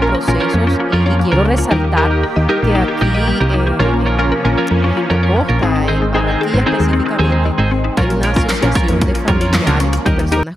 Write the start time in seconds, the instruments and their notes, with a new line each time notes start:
Already playing: fm bass A#1, supersaw synth F3 A#3 C#4
0.01 analog polysynth C#4 F4 A#4, clean electric guitar C#4 F4 A#4
0.15 synth arpeggio sound A#4
0.27 fm bass A#1, analog polysynth C#4 F4 A#4, synth arpeggio sound C#5, muted clean electric guitar stroke
0.40 synth arpeggio sound F3, clean electric guitar C#4 F4 A#4
0.53 fm bass F2, synth arpeggio sound A#3, muted clean electric guitar stroke
0.67 synth arpeggio sound C#4, muted clean electric guitar stroke
0.80 synth arpeggio sound F4, muted clean electric guitar stroke
0.92 fm bass F2, clean electric guitar C#4 F4 A#4, synth arpeggio sound A#4
1.06 clean electric guitar C#4 F4 A#4, synth arpeggio sound C#5
1.19 synth arpeggio sound F3
1.32 fm bass C#2, clean electric guitar C#4 F4 A#4
1.45 synth arpeggio sound C#4, muted clean electric guitar stroke
1.58 synth arpeggio sound F4, muted clean electric guitar stroke
1.71 fm bass D#2, supersaw synth D#3 G4, synth arpeggio sound G3, analog polysynth D#4 G4 A#4, clean electric guitar D#4 G4 A#4
1.84 synth arpeggio sound A#3, muted clean electric guitar stroke
1.97 clean electric guitar D#4 G4 A#4, analog polysynth D#4 G4 A#4
2.10 clean electric guitar D#4 G4 A#4
2.23 synth arpeggio sound A#4
2.36 fm bass D#2, synth arpeggio sound D#5, muted clean electric guitar stroke
2.49 synth arpeggio sound G3, analog polysynth D#4 G4 A#4, clean electric guitar D#4 G4 A#4
2.62 fm bass A#1, synth arpeggio sound A#3, muted clean electric guitar stroke
2.75 synth arpeggio sound D#4, muted clean electric guitar stroke
2.88 synth arpeggio sound G4, muted clean electric guitar stroke
3.01 fm bass A#1, clean electric guitar D#4 G4 A#4, synth arpeggio sound A#4
3.14 clean electric guitar D#4 G4 A#4, synth arpeggio sound D#5
3.27 synth arpeggio sound G3, muted clean electric guitar stroke
3.40 fm bass C2, clean electric guitar D#4 G4 A#4
3.54 synth arpeggio sound D#4, muted clean electric guitar stroke
3.67 synth arpeggio sound G4, muted clean electric guitar stroke
3.79 fm bass A#1, supersaw synth F3 C#4, synth arpeggio sound F3, analog polysynth C#4 F4 A#4, clean electric guitar C#4 F4 A#4
3.93 synth arpeggio sound A#3, muted clean electric guitar stroke
4.06 clean electric guitar C#4 F4 A#4
4.18 analog polysynth C#4 F4 A#4, clean electric guitar C#4 F4 A#4
4.32 synth arpeggio sound A#4
4.44 fm bass A#1, analog polysynth C#4 F4 A#4, synth arpeggio sound C#5, muted clean electric guitar stroke
4.58 synth arpeggio sound F3, clean electric guitar C#4 F4 A#4
4.71 fm bass F2, synth arpeggio sound A#3, muted clean electric guitar stroke
4.84 synth arpeggio sound C#4, muted clean electric guitar stroke
4.97 synth arpeggio sound F4, muted clean electric guitar stroke
5.10 fm bass F2, clean electric guitar C#4 F4 A#4, synth arpeggio sound A#4
5.23 clean electric guitar C#4 F4 A#4, synth arpeggio sound C#5
5.36 synth arpeggio sound F3, muted clean electric guitar stroke
5.49 fm bass A#1, clean electric guitar C#4 F4 A#4
5.62 fm bass G#1, supersaw synth D#3 G#3 C4, analog polysynth C4 D#4 G#4, synth arpeggio sound C4, muted clean electric guitar stroke
5.75 synth arpeggio sound D#4, muted clean electric guitar stroke
5.88 synth arpeggio sound D#3, clean electric guitar C4 D#4 G#4
6.01 synth arpeggio sound G#3, muted clean electric guitar stroke
6.14 analog polysynth C4 D#4 G#4, clean electric guitar C4 D#4 G#4
6.27 clean electric guitar C4 D#4 G#4
6.41 synth arpeggio sound G#4
6.54 fm bass G#1, synth arpeggio sound C5, muted clean electric guitar stroke
6.66 synth arpeggio sound D#3, analog polysynth C4 D#4 G#4, clean electric guitar C4 D#4 G#4
6.80 fm bass D#2, synth arpeggio sound G#3, muted clean electric guitar stroke
6.93 synth arpeggio sound C4, muted clean electric guitar stroke
7.06 synth arpeggio sound D#4, muted clean electric guitar stroke
7.19 fm bass D#2, clean electric guitar C4 D#4 G#4, synth arpeggio sound G#4
7.32 clean electric guitar C4 D#4 G#4, synth arpeggio sound C5
7.45 synth arpeggio sound D#3, muted clean electric guitar stroke
7.58 fm bass G#1, clean electric guitar C4 D#4 G#4
7.71 synth arpeggio sound C4
7.84 synth arpeggio sound D#4, muted clean electric guitar stroke
7.97 fm bass A#1, synth arpeggio sound F3, analog polysynth C#4 F4 A#4, clean electric guitar C#4 F4 A#4, kick, closed hi-hat
8.10 synth arpeggio sound A#3, muted clean electric guitar stroke, closed hi-hat
8.23 clean electric guitar C#4 F4 A#4, closed hi-hat
8.36 analog polysynth C#4 F4 A#4, clean electric guitar C#4 F4 A#4, kick, closed hi-hat
8.49 synth arpeggio sound A#4, snare, clap, closed hi-hat
8.62 fm bass A#1, analog polysynth C#4 F4 A#4, synth arpeggio sound C#5, muted clean electric guitar stroke, closed hi-hat
8.75 synth arpeggio sound F3, clean electric guitar C#4 F4 A#4, kick, closed hi-hat
8.88 fm bass F2, synth arpeggio sound A#3, muted clean electric guitar stroke, closed hi-hat
9.01 synth arpeggio sound C#4, muted clean electric guitar stroke, kick, closed hi-hat
9.15 synth arpeggio sound F4, muted clean electric guitar stroke, closed hi-hat
9.28 fm bass F2, clean electric guitar C#4 F4 A#4, synth arpeggio sound A#4, kick, closed hi-hat
9.41 clean electric guitar C#4 F4 A#4, synth arpeggio sound C#5, closed hi-hat
9.53 synth arpeggio sound F3, muted clean electric guitar stroke, snare, clap, closed hi-hat
9.67 fm bass C#2, clean electric guitar C#4 F4 A#4, closed hi-hat
9.80 synth arpeggio sound C#4, muted clean electric guitar stroke, closed hi-hat
9.93 synth arpeggio sound F4, muted clean electric guitar stroke, closed hi-hat
10.06 fm bass D#2, synth arpeggio sound G3, analog polysynth D#4 G4 A#4, clean electric guitar D#4 G4 A#4, supersaw synth G4, kick, closed hi-hat
10.19 synth arpeggio sound A#3, muted clean electric guitar stroke, closed hi-hat
10.32 analog polysynth D#4 G4 A#4, clean electric guitar D#4 G4 A#4, closed hi-hat